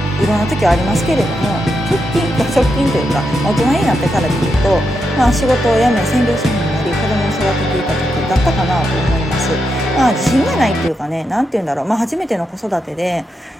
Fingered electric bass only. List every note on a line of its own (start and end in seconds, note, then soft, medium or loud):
0.00 0.71 G1 medium
0.71 1.17 A1 loud
1.20 1.66 A1 medium
1.67 2.59 A1 medium
2.63 3.55 D2 loud
3.59 4.05 D2 medium
4.06 4.52 F#1 medium
4.54 4.90 G1 loud
5.02 5.38 G1 medium
5.49 5.86 G1 medium
5.98 6.34 G1 medium
6.45 6.81 G1 loud
6.93 7.29 G1 medium
7.40 7.76 G1 medium
7.88 8.24 E1 medium
8.36 9.08 C2 loud
9.32 10.03 C2 loud
10.26 10.89 E2 loud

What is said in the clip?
いろんな時はありますけれども直近 直近というか大人になってからで言うと、まあ、仕事を辞め専業主婦になり子供を育てていた時だったかなと思います。まあ、自信がないっていうかね何て言うんだろう、まあ、初めての子育てで